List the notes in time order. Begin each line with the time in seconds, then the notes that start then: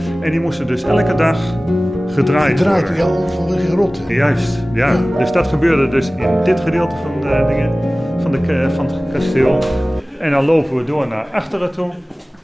Already playing: F2 F3 G#4 C5 F5
0.06 C#4 G#4 C5
0.84 A#1 A#2 G#3 D4 F#4 G#4 C#5
0.88 D5 F#5
1.12 A#1
1.66 F#2 G#3 D4 F#4
1.93 F#2 A#2
2.21 G#3 D4 F#4
2.47 G#3 D4 F#4
2.98 D#2 D#3 F#3 C#4 A#4 C#5
3.02 F4 F#4 F5
3.27 D#2
3.55 F#3 C#4 F4
3.80 A#1
4.07 A#1 A#2
4.35 F#3 C#4 F4
4.88 F#3 A#3 D#4
5.12 C2 C3 A#4 D5
5.16 D#5 F#5
5.40 C2
5.69 F#3 A#3 D#4
5.95 F#2
6.20 F2 D#3 A3 C4 A4 C5
6.24 D#5 F5
6.49 D#3 A3 C4 F5
6.76 A5
7.02 D#3 G#3 C#4
7.26 A#1 A#2 G#4 C5
7.30 C#5 D#5
7.56 A#1
7.82 D#3 G#3 C#4
8.09 F2
8.36 F2
8.63 D#3 G#3 C#4
9.17 F#3 A#3 D#4
9.40 C2 C3 F#4 A#4
9.44 C5 D#5
9.70 C2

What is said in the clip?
En die moesten dus elke dag gedraaid, Gedraaid, worden. ja, om- vanwege rotten. Juist, ja. Ja. Dus dat gebeurde dus in dit gedeelte van de dingen, van, de, van het kasteel. En dan lopen we door naar achteren toe.